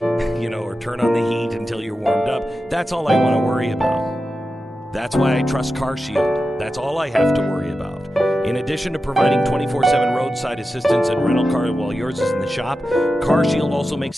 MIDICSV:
0, 0, Header, 1, 2, 480
1, 0, Start_track
1, 0, Key_signature, 1, "major"
1, 0, Tempo, 1030928
1, 1441, Time_signature, 4, 2, 24, 8
1, 1917, Tempo, 1015228
1, 5757, Tempo, 1048951
1, 6624, End_track
2, 0, Start_track
2, 0, Title_t, "Grand piano"
2, 0, Program_c, 0, 0
2, 0, Control_c, 0, 64, 127
2, 0, Note_on_c, 0, 46, 52
2, 0, Note_on_c, 0, 53, 41
2, 0, Note_on_c, 0, 60, 41
2, 0, Note_on_c, 0, 62, 57
2, 0, Note_on_c, 0, 65, 49
2, 0, Note_on_c, 0, 69, 59
2, 0, Note_on_c, 0, 72, 56
2, 0, Note_on_c, 0, 74, 68
2, 0, Note_on_c, 0, 76, 73
2, 1, Note_off_c, 0, 69, 0
2, 1, Note_on_c, 0, 69, 49
2, 466, Note_off_c, 0, 72, 0
2, 475, Note_on_c, 0, 58, 40
2, 476, Note_off_c, 0, 62, 0
2, 476, Note_on_c, 0, 70, 68
2, 479, Note_off_c, 0, 65, 0
2, 483, Note_on_c, 0, 62, 35
2, 486, Note_on_c, 0, 65, 51
2, 491, Note_off_c, 0, 74, 0
2, 941, Note_off_c, 0, 70, 0
2, 944, Note_off_c, 0, 69, 0
2, 959, Note_on_c, 0, 77, 74
2, 966, Note_on_c, 0, 74, 55
2, 968, Note_on_c, 0, 69, 56
2, 1425, Note_off_c, 0, 74, 0
2, 1426, Note_off_c, 0, 65, 0
2, 1426, Note_off_c, 0, 69, 0
2, 1433, Note_on_c, 0, 45, 44
2, 1434, Note_off_c, 0, 46, 0
2, 1438, Note_off_c, 0, 53, 0
2, 1439, Note_off_c, 0, 58, 0
2, 1440, Note_on_c, 0, 52, 41
2, 1440, Note_on_c, 0, 79, 85
2, 1442, Note_off_c, 0, 60, 0
2, 1443, Note_off_c, 0, 62, 0
2, 1446, Note_on_c, 0, 72, 56
2, 1448, Control_c, 0, 64, 0
2, 1448, Note_on_c, 0, 55, 39
2, 1450, Note_off_c, 0, 76, 0
2, 1454, Note_off_c, 0, 77, 0
2, 1454, Note_on_c, 0, 76, 60
2, 1458, Note_on_c, 0, 60, 51
2, 1519, Control_c, 0, 64, 127
2, 1772, Note_off_c, 0, 79, 0
2, 1773, Note_on_c, 0, 81, 69
2, 1776, Note_off_c, 0, 76, 0
2, 1779, Note_off_c, 0, 72, 0
2, 1783, Note_on_c, 0, 76, 53
2, 1786, Note_on_c, 0, 72, 46
2, 2227, Note_off_c, 0, 81, 0
2, 2387, Note_off_c, 0, 76, 0
2, 2389, Note_off_c, 0, 72, 0
2, 2392, Note_off_c, 0, 45, 0
2, 2396, Note_off_c, 0, 52, 0
2, 2396, Note_off_c, 0, 60, 0
2, 2396, Note_on_c, 0, 50, 47
2, 2397, Note_on_c, 0, 38, 53
2, 2400, Note_off_c, 0, 55, 0
2, 2402, Control_c, 0, 64, 0
2, 2402, Note_on_c, 0, 54, 47
2, 2403, Note_on_c, 0, 60, 59
2, 2488, Control_c, 0, 64, 127
2, 2881, Note_on_c, 0, 74, 75
2, 2889, Note_on_c, 0, 66, 51
2, 2892, Note_on_c, 0, 69, 57
2, 3349, Note_off_c, 0, 66, 0
2, 3350, Note_off_c, 0, 69, 0
2, 3351, Note_on_c, 0, 76, 83
2, 3355, Note_off_c, 0, 50, 0
2, 3360, Note_on_c, 0, 43, 51
2, 3362, Note_on_c, 0, 50, 44
2, 3363, Note_off_c, 0, 38, 0
2, 3365, Note_off_c, 0, 54, 0
2, 3366, Note_off_c, 0, 60, 0
2, 3368, Note_on_c, 0, 59, 53
2, 3369, Control_c, 0, 64, 0
2, 3370, Note_on_c, 0, 71, 61
2, 3378, Note_off_c, 0, 74, 0
2, 3453, Control_c, 0, 64, 127
2, 3828, Note_on_c, 0, 74, 79
2, 3840, Note_off_c, 0, 71, 0
2, 3847, Note_on_c, 0, 67, 54
2, 3848, Note_on_c, 0, 71, 56
2, 3850, Note_off_c, 0, 76, 0
2, 4302, Note_on_c, 0, 79, 92
2, 4305, Note_off_c, 0, 50, 0
2, 4312, Note_on_c, 0, 50, 37
2, 4316, Note_off_c, 0, 71, 0
2, 4317, Note_off_c, 0, 74, 0
2, 4319, Note_on_c, 0, 47, 35
2, 4323, Note_on_c, 0, 71, 65
2, 4324, Note_on_c, 0, 74, 69
2, 4326, Note_on_c, 0, 55, 44
2, 4615, Note_off_c, 0, 79, 0
2, 4618, Note_on_c, 0, 78, 96
2, 4627, Note_off_c, 0, 74, 0
2, 4630, Note_off_c, 0, 71, 0
2, 4634, Note_on_c, 0, 74, 63
2, 4637, Note_on_c, 0, 71, 57
2, 4782, Note_off_c, 0, 67, 0
2, 5091, Note_off_c, 0, 74, 0
2, 5098, Note_on_c, 0, 74, 91
2, 5120, Note_on_c, 0, 65, 55
2, 5123, Note_on_c, 0, 69, 57
2, 5125, Note_off_c, 0, 78, 0
2, 5251, Note_on_c, 0, 38, 52
2, 5255, Note_off_c, 0, 71, 0
2, 5261, Note_off_c, 0, 50, 0
2, 5268, Note_on_c, 0, 50, 49
2, 5276, Note_off_c, 0, 43, 0
2, 5278, Note_off_c, 0, 47, 0
2, 5280, Note_off_c, 0, 59, 0
2, 5281, Note_off_c, 0, 55, 0
2, 5282, Control_c, 0, 64, 0
2, 5283, Note_on_c, 0, 53, 46
2, 5302, Note_on_c, 0, 60, 57
2, 5367, Control_c, 0, 64, 127
2, 5707, Note_off_c, 0, 74, 0
2, 5730, Note_on_c, 0, 71, 49
2, 5743, Note_on_c, 0, 72, 66
2, 5755, Note_off_c, 0, 71, 0
2, 6029, Note_on_c, 0, 70, 45
2, 6037, Note_off_c, 0, 72, 0
2, 6061, Note_off_c, 0, 65, 0
2, 6062, Note_off_c, 0, 69, 0
2, 6066, Note_on_c, 0, 71, 69
2, 6076, Note_off_c, 0, 70, 0
2, 6083, Note_on_c, 0, 65, 49
2, 6084, Note_on_c, 0, 62, 50
2, 6223, Note_off_c, 0, 38, 0
2, 6229, Note_off_c, 0, 50, 0
2, 6229, Note_off_c, 0, 53, 0
2, 6235, Note_on_c, 0, 43, 53
2, 6235, Note_on_c, 0, 57, 43
2, 6236, Note_on_c, 0, 50, 46
2, 6236, Note_on_c, 0, 53, 45
2, 6239, Note_on_c, 0, 59, 47
2, 6240, Note_on_c, 0, 76, 58
2, 6242, Control_c, 0, 64, 0
2, 6247, Note_off_c, 0, 60, 0
2, 6316, Control_c, 0, 64, 127
2, 6624, Note_off_c, 0, 43, 0
2, 6624, Note_off_c, 0, 50, 0
2, 6624, Note_off_c, 0, 53, 0
2, 6624, Note_off_c, 0, 57, 0
2, 6624, Note_off_c, 0, 59, 0
2, 6624, Note_off_c, 0, 62, 0
2, 6624, Note_off_c, 0, 65, 0
2, 6624, Note_off_c, 0, 71, 0
2, 6624, Note_off_c, 0, 76, 0
2, 6624, End_track
0, 0, End_of_file